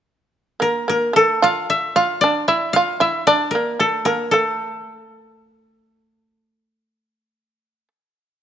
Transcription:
0.60 shamisen A#3, koto A#4
0.88 shamisen A#3, koto A#4
1.13 shamisen A3, koto A4
1.42 shamisen F4, koto F5
1.70 koto E5
1.96 shamisen F4, koto F5
2.21 shamisen D4, koto D5
2.48 shamisen E4, koto E5
2.73 shamisen F4, koto F5
3.00 shamisen E4, koto E5
3.27 shamisen D4, koto D5
3.51 koto A#4
3.55 shamisen A#3
3.80 shamisen A3, koto A4
4.05 shamisen A#3, koto A#4
4.31 shamisen A3, koto A4

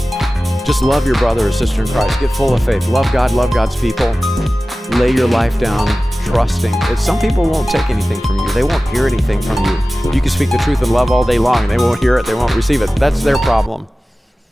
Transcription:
Already playing: string section F3 G#3 C5
0.12 synth bell G#5, closed hi-hat, shaker
0.21 kick, clap, shaker
0.35 fm bass F2, shaker
0.45 open hi-hat, shaker
0.59 closed hi-hat, shaker
0.68 synth bell C6, kick, shaker
0.83 fm bass F1, synth bell C6, closed hi-hat, shaker
0.92 clap, open hi-hat, shaker
1.06 closed hi-hat, shaker
1.15 kick, clap, shaker
1.30 fm bass F1, closed hi-hat, shaker
1.39 fm bass G1, open hi-hat, shaker
1.53 closed hi-hat, shaker
1.62 wobble bass F1, kick, shaker
1.77 closed hi-hat, shaker
1.85 open hi-hat, shaker
2.01 fm bass F1, synth bell A#5, closed hi-hat, shaker
2.10 kick, clap, shaker
2.24 shaker
2.34 open hi-hat, shaker
2.48 wobble bass D#1, closed hi-hat, shaker
2.57 kick, shaker
2.72 fm bass F2, closed hi-hat, shaker
2.81 open hi-hat, shaker
2.95 synth bell G#5, closed hi-hat, shaker
3.04 kick, clap, shaker
3.19 fm bass G#1, closed hi-hat, shaker
3.27 open hi-hat, shaker
3.43 closed hi-hat, shaker
3.51 synth bell C6, kick, shaker
3.66 fm bass F1, closed hi-hat, shaker
3.76 open hi-hat, shaker
3.90 closed hi-hat, shaker
3.99 kick, clap, shaker
4.13 fm bass F2, closed hi-hat, shaker
4.22 synth bell D#6, open hi-hat, shaker
4.37 wobble bass G#1, closed hi-hat, shaker
4.46 kick, shaker
4.60 closed hi-hat, shaker
4.69 clap, open hi-hat, shaker
4.84 closed hi-hat, shaker
4.93 kick, clap, shaker
5.08 snare, closed hi-hat, shaker
5.17 wobble bass F2, snare, open hi-hat, shaker
5.31 snare, closed hi-hat, shaker
5.41 wobble bass F1, string section F4, kick, shaker
5.55 closed hi-hat, shaker
5.65 open hi-hat, shaker
5.79 fm bass F1, synth bell A#5, closed hi-hat, shaker
5.88 kick, clap, shaker
6.02 shaker
6.12 open hi-hat, shaker
6.26 wobble bass D#1, closed hi-hat, shaker
6.35 kick, shaker
6.50 fm bass F2, closed hi-hat, shaker
6.59 open hi-hat, shaker
6.73 synth bell G#5, closed hi-hat, shaker
6.83 kick, clap, shaker
6.97 fm bass G#1, closed hi-hat, shaker
7.06 synth bell F5, open hi-hat, shaker
7.20 synth bell F5, closed hi-hat, shaker
7.30 kick, shaker
7.44 fm bass F1, closed hi-hat, shaker
7.53 open hi-hat, shaker
7.68 synth bell G#5, closed hi-hat, shaker
7.77 kick, clap, shaker
7.91 fm bass F2, shaker
8.01 open hi-hat, shaker
8.15 closed hi-hat, shaker
8.24 synth bell C6, kick, shaker
8.38 fm bass F1, synth bell C6, closed hi-hat, shaker
8.48 clap, open hi-hat, shaker
8.62 closed hi-hat, shaker
8.71 kick, clap, shaker
8.86 fm bass F1, closed hi-hat, shaker
8.95 fm bass G1, open hi-hat, shaker
9.09 closed hi-hat, shaker
9.19 wobble bass F1, kick, shaker
9.33 closed hi-hat, shaker
9.42 open hi-hat, shaker
9.57 fm bass F1, synth bell A#5, closed hi-hat, shaker
9.65 kick, clap, shaker
9.80 shaker
9.90 open hi-hat, shaker
10.04 wobble bass D#1, closed hi-hat, shaker
10.13 kick, shaker
10.27 fm bass F2, closed hi-hat, shaker
10.37 open hi-hat, shaker
10.51 synth bell G#5, closed hi-hat, shaker
10.60 kick, clap, shaker
10.75 fm bass G#1, closed hi-hat, shaker
10.84 open hi-hat, shaker
10.98 closed hi-hat, shaker
11.07 synth bell C6, kick, shaker
11.21 fm bass F1, closed hi-hat, shaker
11.31 open hi-hat, shaker
11.46 closed hi-hat, shaker
11.55 kick, clap, shaker
11.69 fm bass F2, closed hi-hat, shaker
11.79 synth bell D#6, open hi-hat, shaker
11.93 closed hi-hat, shaker
12.02 kick, shaker
12.16 closed hi-hat, shaker
12.26 clap, open hi-hat, shaker
12.40 fm bass F1, closed hi-hat, shaker
12.49 kick, clap, shaker
12.63 closed hi-hat, shaker
12.73 open hi-hat, shaker
12.87 fm bass F1, closed hi-hat, shaker
12.97 wobble bass F1, string section A#4, kick, shaker
13.11 closed hi-hat, shaker
13.20 open hi-hat, shaker
13.35 fm bass F1, synth bell A#5, closed hi-hat, shaker
13.44 kick, clap, shaker
13.58 shaker

